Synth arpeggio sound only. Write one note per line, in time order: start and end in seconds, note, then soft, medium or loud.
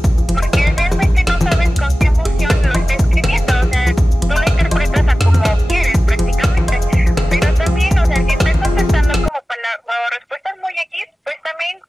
0.18 0.23 F3 medium
0.29 0.35 F3 loud
0.53 0.57 F3 loud
0.91 0.99 F3 loud
1.27 1.34 F3 medium
1.41 1.46 F3 loud
1.65 1.69 F3 loud
2.01 2.11 F3 loud
2.39 2.44 F3 medium
2.50 2.57 F3 loud
2.74 2.79 F3 loud
3.13 3.21 F3 loud
3.48 3.55 F3 medium
3.62 3.67 F3 loud
3.87 3.90 F3 loud
4.22 4.32 F3 loud
4.61 4.66 F3 medium
4.71 4.78 F3 loud
4.96 5.00 F3 loud
5.34 5.39 C4 medium
5.70 5.80 F4 loud
5.94 6.01 F3 loud
6.19 6.23 F3 loud
6.57 6.65 F3 loud
6.93 6.99 F3 medium
7.06 7.12 F3 loud
7.31 7.34 F3 loud
7.66 7.76 F3 loud
8.05 8.10 F3 medium
8.16 8.22 F3 loud
8.40 8.44 F3 loud
8.79 8.86 F3 loud
9.14 9.21 F3 medium